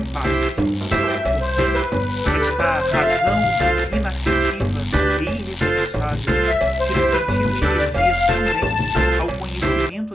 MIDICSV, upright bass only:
0, 0, Header, 1, 2, 480
1, 0, Start_track
1, 0, Key_signature, 0, "major"
1, 0, Tempo, 334635
1, 1802, Time_signature, 4, 2, 24, 8
1, 14195, End_track
2, 0, Start_track
2, 0, Title_t, "Upright bass"
2, 0, Program_c, 0, 32
2, 0, Note_on_c, 0, 36, 94
2, 642, Note_off_c, 0, 36, 0
2, 831, Note_on_c, 0, 43, 91
2, 1219, Note_off_c, 0, 43, 0
2, 1316, Note_on_c, 0, 43, 81
2, 1702, Note_off_c, 0, 43, 0
2, 1793, Note_on_c, 0, 36, 92
2, 2565, Note_off_c, 0, 36, 0
2, 2758, Note_on_c, 0, 31, 94
2, 3144, Note_off_c, 0, 31, 0
2, 3242, Note_on_c, 0, 38, 79
2, 3720, Note_on_c, 0, 29, 87
2, 3741, Note_off_c, 0, 38, 0
2, 4489, Note_off_c, 0, 29, 0
2, 4685, Note_on_c, 0, 33, 91
2, 5068, Note_off_c, 0, 33, 0
2, 5156, Note_on_c, 0, 36, 84
2, 5543, Note_off_c, 0, 36, 0
2, 5625, Note_on_c, 0, 36, 90
2, 6400, Note_off_c, 0, 36, 0
2, 6596, Note_on_c, 0, 31, 92
2, 6983, Note_off_c, 0, 31, 0
2, 7088, Note_on_c, 0, 38, 85
2, 7552, Note_on_c, 0, 29, 85
2, 7574, Note_off_c, 0, 38, 0
2, 8325, Note_off_c, 0, 29, 0
2, 8526, Note_on_c, 0, 33, 94
2, 8909, Note_off_c, 0, 33, 0
2, 9010, Note_on_c, 0, 36, 84
2, 9391, Note_off_c, 0, 36, 0
2, 9486, Note_on_c, 0, 36, 89
2, 10253, Note_off_c, 0, 36, 0
2, 10442, Note_on_c, 0, 31, 97
2, 10826, Note_off_c, 0, 31, 0
2, 10921, Note_on_c, 0, 38, 91
2, 11389, Note_on_c, 0, 29, 93
2, 11410, Note_off_c, 0, 38, 0
2, 12162, Note_off_c, 0, 29, 0
2, 12366, Note_on_c, 0, 33, 94
2, 12748, Note_off_c, 0, 33, 0
2, 12848, Note_on_c, 0, 36, 95
2, 13230, Note_off_c, 0, 36, 0
2, 13323, Note_on_c, 0, 36, 93
2, 14091, Note_off_c, 0, 36, 0
2, 14195, End_track
0, 0, End_of_file